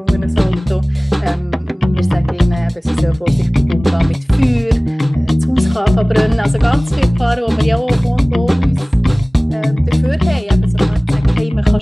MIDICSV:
0, 0, Header, 1, 6, 480
1, 0, Start_track
1, 0, Tempo, 579151
1, 66, Time_signature, 4, 2, 24, 8
1, 9773, End_track
2, 0, Start_track
2, 0, Title_t, "Clean electric guitar"
2, 0, Program_c, 0, 27
2, 74, Note_on_c, 0, 53, 76
2, 231, Note_off_c, 0, 53, 0
2, 311, Note_on_c, 0, 51, 74
2, 397, Note_off_c, 0, 51, 0
2, 442, Note_on_c, 0, 53, 68
2, 600, Note_off_c, 0, 53, 0
2, 1513, Note_on_c, 0, 54, 72
2, 1598, Note_off_c, 0, 54, 0
2, 1646, Note_on_c, 0, 53, 69
2, 1715, Note_off_c, 0, 53, 0
2, 1751, Note_on_c, 0, 51, 72
2, 1908, Note_off_c, 0, 51, 0
2, 1988, Note_on_c, 0, 53, 87
2, 2147, Note_off_c, 0, 53, 0
2, 2470, Note_on_c, 0, 51, 73
2, 2628, Note_off_c, 0, 51, 0
2, 2714, Note_on_c, 0, 49, 81
2, 2871, Note_off_c, 0, 49, 0
2, 2948, Note_on_c, 0, 49, 78
2, 3034, Note_off_c, 0, 49, 0
2, 3081, Note_on_c, 0, 53, 75
2, 3239, Note_off_c, 0, 53, 0
2, 3324, Note_on_c, 0, 49, 69
2, 3480, Note_off_c, 0, 49, 0
2, 3671, Note_on_c, 0, 48, 76
2, 3828, Note_off_c, 0, 48, 0
2, 4146, Note_on_c, 0, 49, 83
2, 4305, Note_off_c, 0, 49, 0
2, 4386, Note_on_c, 0, 51, 80
2, 4545, Note_off_c, 0, 51, 0
2, 4624, Note_on_c, 0, 54, 72
2, 4784, Note_off_c, 0, 54, 0
2, 4869, Note_on_c, 0, 54, 90
2, 5027, Note_off_c, 0, 54, 0
2, 5104, Note_on_c, 0, 51, 78
2, 5264, Note_off_c, 0, 51, 0
2, 5345, Note_on_c, 0, 49, 82
2, 5504, Note_off_c, 0, 49, 0
2, 5581, Note_on_c, 0, 51, 79
2, 5742, Note_off_c, 0, 51, 0
2, 5825, Note_on_c, 0, 53, 84
2, 5984, Note_off_c, 0, 53, 0
2, 6304, Note_on_c, 0, 51, 82
2, 6463, Note_off_c, 0, 51, 0
2, 6542, Note_on_c, 0, 49, 73
2, 6702, Note_off_c, 0, 49, 0
2, 6787, Note_on_c, 0, 49, 78
2, 6874, Note_off_c, 0, 49, 0
2, 6919, Note_on_c, 0, 53, 78
2, 7078, Note_off_c, 0, 53, 0
2, 7153, Note_on_c, 0, 49, 73
2, 7313, Note_off_c, 0, 49, 0
2, 7504, Note_on_c, 0, 48, 81
2, 7664, Note_off_c, 0, 48, 0
2, 7987, Note_on_c, 0, 49, 82
2, 8146, Note_off_c, 0, 49, 0
2, 8222, Note_on_c, 0, 51, 75
2, 8382, Note_off_c, 0, 51, 0
2, 8465, Note_on_c, 0, 54, 77
2, 8624, Note_off_c, 0, 54, 0
2, 8705, Note_on_c, 0, 54, 78
2, 8865, Note_off_c, 0, 54, 0
2, 8945, Note_on_c, 0, 51, 74
2, 9104, Note_off_c, 0, 51, 0
2, 9190, Note_on_c, 0, 49, 82
2, 9348, Note_off_c, 0, 49, 0
2, 9426, Note_on_c, 0, 51, 76
2, 9585, Note_off_c, 0, 51, 0
2, 9668, Note_on_c, 0, 56, 77
2, 9773, Note_off_c, 0, 56, 0
2, 9773, End_track
3, 0, Start_track
3, 0, Title_t, "Fingered electric bass"
3, 0, Program_c, 1, 33
3, 71, Note_on_c, 1, 39, 99
3, 189, Note_off_c, 1, 39, 0
3, 195, Note_on_c, 1, 39, 84
3, 296, Note_off_c, 1, 39, 0
3, 315, Note_on_c, 1, 34, 86
3, 431, Note_off_c, 1, 34, 0
3, 546, Note_on_c, 1, 37, 86
3, 1264, Note_off_c, 1, 37, 0
3, 1264, Note_on_c, 1, 39, 78
3, 1385, Note_off_c, 1, 39, 0
3, 1508, Note_on_c, 1, 37, 82
3, 1627, Note_off_c, 1, 37, 0
3, 1637, Note_on_c, 1, 42, 86
3, 1736, Note_off_c, 1, 42, 0
3, 1756, Note_on_c, 1, 36, 72
3, 1872, Note_off_c, 1, 36, 0
3, 1996, Note_on_c, 1, 34, 111
3, 2111, Note_off_c, 1, 34, 0
3, 2129, Note_on_c, 1, 34, 75
3, 2223, Note_off_c, 1, 34, 0
3, 2362, Note_on_c, 1, 39, 80
3, 2459, Note_off_c, 1, 39, 0
3, 2473, Note_on_c, 1, 37, 91
3, 2590, Note_off_c, 1, 37, 0
3, 2708, Note_on_c, 1, 34, 100
3, 2926, Note_off_c, 1, 34, 0
3, 2947, Note_on_c, 1, 39, 101
3, 3165, Note_off_c, 1, 39, 0
3, 3180, Note_on_c, 1, 41, 99
3, 3402, Note_off_c, 1, 41, 0
3, 3560, Note_on_c, 1, 34, 97
3, 3658, Note_off_c, 1, 34, 0
3, 3669, Note_on_c, 1, 32, 88
3, 3787, Note_off_c, 1, 32, 0
3, 3906, Note_on_c, 1, 39, 118
3, 4025, Note_off_c, 1, 39, 0
3, 4030, Note_on_c, 1, 51, 89
3, 4252, Note_off_c, 1, 51, 0
3, 4270, Note_on_c, 1, 39, 86
3, 4367, Note_off_c, 1, 39, 0
3, 4372, Note_on_c, 1, 39, 90
3, 4597, Note_off_c, 1, 39, 0
3, 4612, Note_on_c, 1, 39, 98
3, 4738, Note_off_c, 1, 39, 0
3, 4862, Note_on_c, 1, 34, 91
3, 5442, Note_off_c, 1, 34, 0
3, 5473, Note_on_c, 1, 34, 96
3, 5574, Note_off_c, 1, 34, 0
3, 5720, Note_on_c, 1, 37, 73
3, 5814, Note_off_c, 1, 37, 0
3, 5819, Note_on_c, 1, 34, 119
3, 5942, Note_off_c, 1, 34, 0
3, 5961, Note_on_c, 1, 34, 82
3, 6058, Note_off_c, 1, 34, 0
3, 6194, Note_on_c, 1, 39, 82
3, 6294, Note_off_c, 1, 39, 0
3, 6298, Note_on_c, 1, 37, 97
3, 6421, Note_off_c, 1, 37, 0
3, 6541, Note_on_c, 1, 34, 96
3, 6762, Note_off_c, 1, 34, 0
3, 6783, Note_on_c, 1, 39, 91
3, 7004, Note_off_c, 1, 39, 0
3, 7032, Note_on_c, 1, 41, 91
3, 7248, Note_off_c, 1, 41, 0
3, 7403, Note_on_c, 1, 34, 93
3, 7499, Note_off_c, 1, 34, 0
3, 7511, Note_on_c, 1, 32, 89
3, 7629, Note_off_c, 1, 32, 0
3, 7747, Note_on_c, 1, 39, 114
3, 7866, Note_off_c, 1, 39, 0
3, 7870, Note_on_c, 1, 51, 85
3, 8093, Note_off_c, 1, 51, 0
3, 8111, Note_on_c, 1, 39, 99
3, 8213, Note_off_c, 1, 39, 0
3, 8224, Note_on_c, 1, 39, 96
3, 8444, Note_off_c, 1, 39, 0
3, 8461, Note_on_c, 1, 39, 96
3, 8583, Note_off_c, 1, 39, 0
3, 8708, Note_on_c, 1, 34, 88
3, 9285, Note_off_c, 1, 34, 0
3, 9320, Note_on_c, 1, 34, 82
3, 9418, Note_off_c, 1, 34, 0
3, 9556, Note_on_c, 1, 37, 77
3, 9656, Note_off_c, 1, 37, 0
3, 9668, Note_on_c, 1, 34, 113
3, 9773, Note_off_c, 1, 34, 0
3, 9773, End_track
4, 0, Start_track
4, 0, Title_t, "Muted clean electric guitar strokes"
4, 1275, Note_on_c, 9, 29, 68
4, 1358, Note_off_c, 9, 29, 0
4, 9773, End_track
5, 0, Start_track
5, 0, Title_t, "Muted fingered electric bass strokes"
5, 5584, Note_on_c, 9, 29, 32
5, 5667, Note_off_c, 9, 29, 0
5, 9423, Note_on_c, 9, 29, 36
5, 9506, Note_off_c, 9, 29, 0
5, 9773, End_track
6, 0, Start_track
6, 0, Title_t, "Drums"
6, 69, Note_on_c, 9, 42, 58
6, 70, Note_on_c, 9, 36, 89
6, 152, Note_off_c, 9, 42, 0
6, 153, Note_off_c, 9, 36, 0
6, 311, Note_on_c, 9, 36, 57
6, 311, Note_on_c, 9, 42, 51
6, 321, Note_on_c, 9, 38, 69
6, 394, Note_off_c, 9, 36, 0
6, 394, Note_off_c, 9, 42, 0
6, 404, Note_off_c, 9, 38, 0
6, 455, Note_on_c, 9, 38, 27
6, 537, Note_off_c, 9, 38, 0
6, 551, Note_on_c, 9, 42, 64
6, 634, Note_off_c, 9, 42, 0
6, 685, Note_on_c, 9, 42, 30
6, 768, Note_off_c, 9, 42, 0
6, 786, Note_on_c, 9, 46, 65
6, 868, Note_off_c, 9, 46, 0
6, 917, Note_on_c, 9, 42, 28
6, 927, Note_on_c, 9, 38, 60
6, 1000, Note_off_c, 9, 42, 0
6, 1010, Note_off_c, 9, 38, 0
6, 1042, Note_on_c, 9, 38, 40
6, 1124, Note_off_c, 9, 38, 0
6, 1269, Note_on_c, 9, 48, 56
6, 1352, Note_off_c, 9, 48, 0
6, 1404, Note_on_c, 9, 48, 50
6, 1487, Note_off_c, 9, 48, 0
6, 1516, Note_on_c, 9, 47, 63
6, 1599, Note_off_c, 9, 47, 0
6, 1758, Note_on_c, 9, 43, 61
6, 1841, Note_off_c, 9, 43, 0
6, 1892, Note_on_c, 9, 43, 66
6, 1975, Note_off_c, 9, 43, 0
6, 1993, Note_on_c, 9, 42, 70
6, 1994, Note_on_c, 9, 36, 83
6, 2076, Note_off_c, 9, 42, 0
6, 2077, Note_off_c, 9, 36, 0
6, 2123, Note_on_c, 9, 42, 34
6, 2206, Note_off_c, 9, 42, 0
6, 2231, Note_on_c, 9, 42, 57
6, 2314, Note_off_c, 9, 42, 0
6, 2364, Note_on_c, 9, 42, 35
6, 2374, Note_on_c, 9, 38, 31
6, 2447, Note_off_c, 9, 42, 0
6, 2457, Note_off_c, 9, 38, 0
6, 2469, Note_on_c, 9, 42, 64
6, 2552, Note_off_c, 9, 42, 0
6, 2602, Note_on_c, 9, 42, 30
6, 2685, Note_off_c, 9, 42, 0
6, 2712, Note_on_c, 9, 46, 65
6, 2795, Note_off_c, 9, 46, 0
6, 2844, Note_on_c, 9, 42, 32
6, 2927, Note_off_c, 9, 42, 0
6, 2949, Note_on_c, 9, 42, 63
6, 2950, Note_on_c, 9, 36, 65
6, 3032, Note_off_c, 9, 42, 0
6, 3033, Note_off_c, 9, 36, 0
6, 3187, Note_on_c, 9, 42, 46
6, 3197, Note_on_c, 9, 38, 75
6, 3270, Note_off_c, 9, 42, 0
6, 3279, Note_off_c, 9, 38, 0
6, 3318, Note_on_c, 9, 36, 64
6, 3323, Note_on_c, 9, 38, 28
6, 3401, Note_off_c, 9, 36, 0
6, 3406, Note_off_c, 9, 38, 0
6, 3426, Note_on_c, 9, 42, 63
6, 3509, Note_off_c, 9, 42, 0
6, 3559, Note_on_c, 9, 36, 67
6, 3573, Note_on_c, 9, 38, 28
6, 3642, Note_off_c, 9, 36, 0
6, 3656, Note_off_c, 9, 38, 0
6, 3664, Note_on_c, 9, 46, 59
6, 3666, Note_on_c, 9, 36, 68
6, 3746, Note_off_c, 9, 46, 0
6, 3749, Note_off_c, 9, 36, 0
6, 3803, Note_on_c, 9, 42, 34
6, 3886, Note_off_c, 9, 42, 0
6, 3904, Note_on_c, 9, 42, 66
6, 3905, Note_on_c, 9, 36, 90
6, 3987, Note_off_c, 9, 42, 0
6, 3988, Note_off_c, 9, 36, 0
6, 4039, Note_on_c, 9, 42, 32
6, 4122, Note_off_c, 9, 42, 0
6, 4140, Note_on_c, 9, 42, 54
6, 4150, Note_on_c, 9, 38, 27
6, 4223, Note_off_c, 9, 42, 0
6, 4233, Note_off_c, 9, 38, 0
6, 4382, Note_on_c, 9, 42, 76
6, 4465, Note_off_c, 9, 42, 0
6, 4624, Note_on_c, 9, 46, 68
6, 4707, Note_off_c, 9, 46, 0
6, 4756, Note_on_c, 9, 42, 34
6, 4839, Note_off_c, 9, 42, 0
6, 4863, Note_on_c, 9, 36, 69
6, 4864, Note_on_c, 9, 42, 66
6, 4946, Note_off_c, 9, 36, 0
6, 4946, Note_off_c, 9, 42, 0
6, 5104, Note_on_c, 9, 42, 52
6, 5114, Note_on_c, 9, 38, 68
6, 5187, Note_off_c, 9, 42, 0
6, 5197, Note_off_c, 9, 38, 0
6, 5235, Note_on_c, 9, 36, 68
6, 5236, Note_on_c, 9, 42, 36
6, 5318, Note_off_c, 9, 36, 0
6, 5318, Note_off_c, 9, 42, 0
6, 5347, Note_on_c, 9, 42, 72
6, 5430, Note_off_c, 9, 42, 0
6, 5475, Note_on_c, 9, 36, 68
6, 5486, Note_on_c, 9, 38, 28
6, 5558, Note_off_c, 9, 36, 0
6, 5569, Note_off_c, 9, 38, 0
6, 5580, Note_on_c, 9, 46, 58
6, 5582, Note_on_c, 9, 36, 64
6, 5663, Note_off_c, 9, 46, 0
6, 5665, Note_off_c, 9, 36, 0
6, 5728, Note_on_c, 9, 38, 31
6, 5811, Note_off_c, 9, 38, 0
6, 5821, Note_on_c, 9, 42, 72
6, 5823, Note_on_c, 9, 36, 94
6, 5904, Note_off_c, 9, 42, 0
6, 5906, Note_off_c, 9, 36, 0
6, 5951, Note_on_c, 9, 42, 35
6, 6034, Note_off_c, 9, 42, 0
6, 6061, Note_on_c, 9, 42, 58
6, 6143, Note_off_c, 9, 42, 0
6, 6197, Note_on_c, 9, 42, 36
6, 6207, Note_on_c, 9, 38, 29
6, 6280, Note_off_c, 9, 42, 0
6, 6290, Note_off_c, 9, 38, 0
6, 6299, Note_on_c, 9, 42, 70
6, 6382, Note_off_c, 9, 42, 0
6, 6433, Note_on_c, 9, 42, 33
6, 6516, Note_off_c, 9, 42, 0
6, 6545, Note_on_c, 9, 46, 61
6, 6554, Note_on_c, 9, 38, 30
6, 6627, Note_off_c, 9, 46, 0
6, 6637, Note_off_c, 9, 38, 0
6, 6675, Note_on_c, 9, 42, 32
6, 6758, Note_off_c, 9, 42, 0
6, 6785, Note_on_c, 9, 36, 69
6, 6785, Note_on_c, 9, 42, 61
6, 6867, Note_off_c, 9, 42, 0
6, 6868, Note_off_c, 9, 36, 0
6, 7026, Note_on_c, 9, 42, 56
6, 7036, Note_on_c, 9, 38, 74
6, 7109, Note_off_c, 9, 42, 0
6, 7119, Note_off_c, 9, 38, 0
6, 7158, Note_on_c, 9, 36, 73
6, 7240, Note_off_c, 9, 36, 0
6, 7275, Note_on_c, 9, 42, 69
6, 7285, Note_on_c, 9, 38, 28
6, 7358, Note_off_c, 9, 42, 0
6, 7368, Note_off_c, 9, 38, 0
6, 7400, Note_on_c, 9, 36, 64
6, 7483, Note_off_c, 9, 36, 0
6, 7508, Note_on_c, 9, 36, 70
6, 7515, Note_on_c, 9, 46, 59
6, 7525, Note_on_c, 9, 38, 30
6, 7591, Note_off_c, 9, 36, 0
6, 7598, Note_off_c, 9, 46, 0
6, 7608, Note_off_c, 9, 38, 0
6, 7642, Note_on_c, 9, 42, 35
6, 7725, Note_off_c, 9, 42, 0
6, 7747, Note_on_c, 9, 36, 96
6, 7748, Note_on_c, 9, 42, 70
6, 7830, Note_off_c, 9, 36, 0
6, 7831, Note_off_c, 9, 42, 0
6, 7882, Note_on_c, 9, 42, 33
6, 7965, Note_off_c, 9, 42, 0
6, 7989, Note_on_c, 9, 42, 50
6, 8072, Note_off_c, 9, 42, 0
6, 8227, Note_on_c, 9, 42, 70
6, 8310, Note_off_c, 9, 42, 0
6, 8466, Note_on_c, 9, 46, 70
6, 8549, Note_off_c, 9, 46, 0
6, 8604, Note_on_c, 9, 42, 32
6, 8687, Note_off_c, 9, 42, 0
6, 8708, Note_on_c, 9, 36, 73
6, 8708, Note_on_c, 9, 42, 67
6, 8791, Note_off_c, 9, 36, 0
6, 8791, Note_off_c, 9, 42, 0
6, 8946, Note_on_c, 9, 42, 52
6, 8956, Note_on_c, 9, 38, 80
6, 9029, Note_off_c, 9, 42, 0
6, 9039, Note_off_c, 9, 38, 0
6, 9080, Note_on_c, 9, 36, 65
6, 9081, Note_on_c, 9, 42, 33
6, 9163, Note_off_c, 9, 36, 0
6, 9164, Note_off_c, 9, 42, 0
6, 9197, Note_on_c, 9, 42, 65
6, 9207, Note_on_c, 9, 38, 28
6, 9280, Note_off_c, 9, 42, 0
6, 9290, Note_off_c, 9, 38, 0
6, 9321, Note_on_c, 9, 36, 65
6, 9337, Note_on_c, 9, 38, 27
6, 9404, Note_off_c, 9, 36, 0
6, 9420, Note_off_c, 9, 38, 0
6, 9431, Note_on_c, 9, 42, 54
6, 9514, Note_off_c, 9, 42, 0
6, 9668, Note_on_c, 9, 36, 87
6, 9668, Note_on_c, 9, 42, 72
6, 9751, Note_off_c, 9, 36, 0
6, 9751, Note_off_c, 9, 42, 0
6, 9773, End_track
0, 0, End_of_file